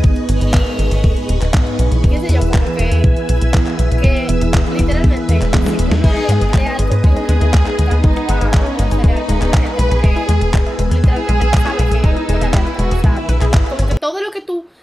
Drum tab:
CC |----------------|----------------|----------------|x---------------|
HH |xxxxxxxxxxxxxxxx|xxxxxxxxxxxxxxxx|xxxxxxxxxxxxxxxx|xxxxxxxxxxxxxxxx|
CP |----x------xx---|----x-------xx--|----x------xx---|----x-------xx--|
SD |----------------|----------------|------------oo-o|----------------|
BD |o---o---o---o---|o---o---o---o---|o---o-o-o---o---|o---o---o---o---|

CC |----------------|----------------|----------------|
HH |xxxxxxxxxxxxxxxx|xxxxxxxxxxxxxxxx|xxxxxxxxxxxxxxxx|
CP |----x------xx---|----x-------xx--|----x------xx---|
SD |----------------|----------------|----------------|
BD |o---o---o---o---|o---o---o---o---|o---o---o---o---|